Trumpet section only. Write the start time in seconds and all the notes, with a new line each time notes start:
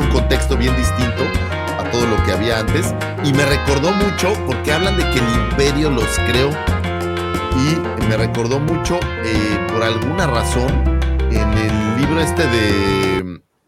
Already playing: D#4 F#4
0.67 C5 D#5
1.00 A#4 C#5
1.16 G#4 C5
1.49 F4 A#4
1.83 F4 G#4
3.35 G#4 C5
3.69 F#4 A#4
3.85 F4 G#4
4.20 D#4 F#4
4.68 D#5 F#5
5.02 C5 F5
5.19 C5 D#5
5.52 A4 C5
6.02 A#4 C#5
6.35 G#4 C5
6.52 F#4 A#4
6.69 F4 G#4
6.85 F4 A4
8.70 F4 A4
8.87 F#4 A#4
9.03 F4 C5
9.37 A#4 C#5
9.70 B4 D5
10.03 G4 B4
11.38 C4 E4
11.54 E4 G4
11.70 E4 A4
12.03 G4 A#4
12.36 A4 C5
12.70 F4 A4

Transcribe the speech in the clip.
un contexto bien distinto a todo lo que había antes. Y me recordó mucho porque hablan de que el imperio los creó. Y me recordó mucho, por alguna razón, en el libro este de